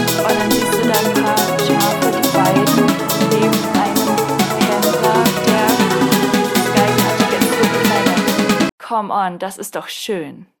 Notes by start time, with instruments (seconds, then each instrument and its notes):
Already playing: analog synth pad B2 E3 G#3 E4, riser
0.08 analog synth bass E2, supersaw synth B4, synth arpeggio sound B5, open hi-hat, shaker
0.18 analog synth bass E2, supersaw synth B4, synth arpeggio sound E5, closed hi-hat, shaker
0.29 synth arpeggio sound B3, supersaw synth G#4 G#5, closed hi-hat, shaker
0.40 analog synth bass E2, supersaw synth B4, closed hi-hat, shaker
0.51 analog synth bass B1, synth arpeggio sound B3, supersaw synth B4, open hi-hat, high conga, shaker
0.61 analog synth bass E2, supersaw synth B4 B5, synth arpeggio sound B4, closed hi-hat, shaker
0.72 synth arpeggio sound G#4, supersaw synth B4, closed hi-hat, shaker
0.83 analog synth bass E2, synth arpeggio sound B3, supersaw synth B4, closed hi-hat, shaker
0.94 analog synth bass E2, supersaw synth A4 A5, synth arpeggio sound B5, open hi-hat, shaker
1.05 analog synth bass E2, supersaw synth B4, synth arpeggio sound E5, closed hi-hat, shaker
1.15 analog synth pad C#3 G#3 E4, synth arpeggio sound C#4, supersaw synth G#4 G#5, closed hi-hat, shaker
1.26 analog synth bass C#2, supersaw synth C#5, closed hi-hat, shaker
1.37 analog synth bass C#2, synth arpeggio sound C#4, supersaw synth F#4 F#5, open hi-hat, shaker
1.48 analog synth bass C#2, supersaw synth C#5, synth arpeggio sound C#5, closed hi-hat, shaker
1.59 synth arpeggio sound G#4, supersaw synth C#5, closed hi-hat, shaker
1.69 analog synth bass C#2, synth arpeggio sound C#4, supersaw synth G#4 G#5, closed hi-hat, shaker
1.80 analog synth bass C#2, supersaw synth C#5, synth arpeggio sound C#6, open hi-hat, shaker
1.91 analog synth bass C#2, supersaw synth C#5, synth arpeggio sound E5, closed hi-hat, shaker
2.02 synth arpeggio sound C#4, supersaw synth F#4 F#5, closed hi-hat, shaker
2.12 analog synth bass C#2, supersaw synth C#5, closed hi-hat, shaker
2.23 analog synth bass B1, synth arpeggio sound E4, supersaw synth C#5, open hi-hat, high conga, shaker
2.34 analog synth bass C#2, synth arpeggio sound C#4, supersaw synth E4 E5, closed hi-hat, shaker
2.45 synth arpeggio sound E4, supersaw synth C#5, closed hi-hat, shaker
2.56 analog synth bass C#2, supersaw synth C#5, synth arpeggio sound G#5, closed hi-hat, high conga, shaker
2.67 analog synth bass C#2, synth arpeggio sound C#4, supersaw synth D#4 D#5, open hi-hat, shaker
2.77 analog synth bass C#2, synth arpeggio sound G#4, supersaw synth C#5, closed hi-hat, high conga, shaker
2.88 analog synth pad C#3 A3, synth arpeggio sound C#4, supersaw synth E4 E5, snare, closed hi-hat, shaker
2.99 analog synth bass A1, supersaw synth A4, closed hi-hat, shaker
3.09 analog synth bass A1, synth arpeggio sound C#4, supersaw synth E4 E5, open hi-hat, shaker
3.21 analog synth bass A1, supersaw synth A4, synth arpeggio sound C#5, snare, closed hi-hat, shaker
3.31 synth arpeggio sound A4, supersaw synth A4, closed hi-hat, shaker
3.42 analog synth bass A1, synth arpeggio sound C#4, supersaw synth E4 E5, closed hi-hat, shaker
3.53 analog synth bass A1, supersaw synth A4, synth arpeggio sound C#6, snare, open hi-hat, shaker
3.64 analog synth bass A1, supersaw synth A4, synth arpeggio sound E5, closed hi-hat, shaker
3.74 synth arpeggio sound C#4, supersaw synth F#4 F#5, snare, closed hi-hat, shaker
3.85 analog synth bass A1, supersaw synth A4, closed hi-hat, shaker
3.96 analog synth bass E1, synth arpeggio sound C#4, supersaw synth A4, open hi-hat, high conga, shaker
4.07 analog synth bass A1, supersaw synth G#4 G#5, synth arpeggio sound C#5, closed hi-hat, shaker
4.18 synth arpeggio sound A4, supersaw synth A4, closed hi-hat, shaker
4.28 analog synth bass A1, synth arpeggio sound C#4, supersaw synth A4, closed hi-hat, shaker
4.39 analog synth bass A1, supersaw synth F#4 F#5, synth arpeggio sound C#6, snare, open hi-hat, shaker
4.50 analog synth bass A1, supersaw synth A4, synth arpeggio sound E5, closed hi-hat, shaker
4.61 analog synth pad D#3 F#3 B3 F#4, synth arpeggio sound B3, supersaw synth F#4 F#5, snare, closed hi-hat, shaker
4.72 analog synth bass B1, supersaw synth B4, closed hi-hat, shaker
4.82 analog synth bass B1, synth arpeggio sound B3, supersaw synth D#4 D#5, open hi-hat, shaker
4.93 analog synth bass B1, synth arpeggio sound B4, supersaw synth B4, closed hi-hat, shaker
5.03 synth arpeggio sound F#4, supersaw synth B4, closed hi-hat, shaker
5.14 analog synth bass B1, synth arpeggio sound B3, supersaw synth F#4 F#5, closed hi-hat, shaker
5.26 analog synth bass B1, supersaw synth B4, synth arpeggio sound B5, snare, open hi-hat, shaker
5.36 analog synth bass B1, supersaw synth B4, synth arpeggio sound D#5, closed hi-hat, shaker
5.47 synth arpeggio sound B3, supersaw synth G#4 G#5, snare, closed hi-hat, shaker
5.58 analog synth bass B1, supersaw synth B4, closed hi-hat, shaker
5.68 analog synth bass A1, synth arpeggio sound B3, supersaw synth B4, open hi-hat, high conga, shaker
5.80 analog synth bass B1, supersaw synth A4 A5, synth arpeggio sound B4, snare, closed hi-hat, shaker
5.90 synth arpeggio sound F#4, supersaw synth B4, closed hi-hat, shaker
6.01 analog synth bass B1, synth arpeggio sound B3, supersaw synth B4, closed hi-hat, high conga, shaker
6.12 analog synth bass B1, supersaw synth G#4 G#5, synth arpeggio sound B5, snare, open hi-hat, shaker
6.22 analog synth bass B1, supersaw synth B4, synth arpeggio sound D#5, closed hi-hat, high conga, shaker
6.33 analog synth pad B2 E3 G#3 E4, synth arpeggio sound B3, supersaw synth G#4 G#5, snare, closed hi-hat, shaker
6.44 analog synth bass E2, supersaw synth B4, closed hi-hat, shaker
6.55 analog synth bass E2, synth arpeggio sound B3, supersaw synth F#4 F#5, snare, open hi-hat, shaker
6.66 analog synth bass E2, synth arpeggio sound B4, supersaw synth B4, closed hi-hat, shaker
6.77 synth arpeggio sound G#4, supersaw synth B4, snare, closed hi-hat, shaker
6.87 analog synth bass E2, synth arpeggio sound B3, supersaw synth G#4 G#5, closed hi-hat, shaker
6.98 analog synth bass E2, supersaw synth B4, synth arpeggio sound B5, snare, open hi-hat, shaker
7.09 analog synth bass E2, supersaw synth B4, synth arpeggio sound E5, closed hi-hat, shaker
7.20 synth arpeggio sound B3, supersaw synth G#4 G#5, snare, closed hi-hat, shaker
7.31 analog synth bass E2, supersaw synth B4, closed hi-hat, shaker
7.41 analog synth bass B1, synth arpeggio sound B3, supersaw synth B4, snare, open hi-hat, high conga, shaker
7.52 analog synth bass E2, supersaw synth B4 B5, synth arpeggio sound B4, closed hi-hat, shaker
7.63 synth arpeggio sound G#4, supersaw synth B4, snare, closed hi-hat, shaker
7.74 analog synth bass E2, synth arpeggio sound B3, supersaw synth B4, closed hi-hat, shaker
7.84 analog synth bass E2, supersaw synth A4 A5, synth arpeggio sound B5, snare, open hi-hat, shaker
7.95 analog synth bass E2, supersaw synth B4, synth arpeggio sound E5, closed hi-hat, shaker
8.06 analog synth pad C#3, synth arpeggio sound C#4, supersaw synth E4 E5, snare, closed hi-hat, shaker
8.17 analog synth bass C#2, supersaw synth G#4, snare, closed hi-hat, shaker
8.28 analog synth bass C#2, synth arpeggio sound C#4, supersaw synth D#4 D#5, snare, open hi-hat, shaker
8.39 analog synth bass C#2, supersaw synth G#4, synth arpeggio sound C#5, snare, shaker
8.49 synth arpeggio sound G#4, supersaw synth G#4, snare, closed hi-hat, shaker
8.60 analog synth bass C#2, synth arpeggio sound C#4, supersaw synth E4 E5, snare, closed hi-hat, shaker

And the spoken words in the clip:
und dann siehst du da ein paar Schafe, die weiden neben einem Händler, der dieses geigenartige Instrument, ich meine, come on, das ist doch schön.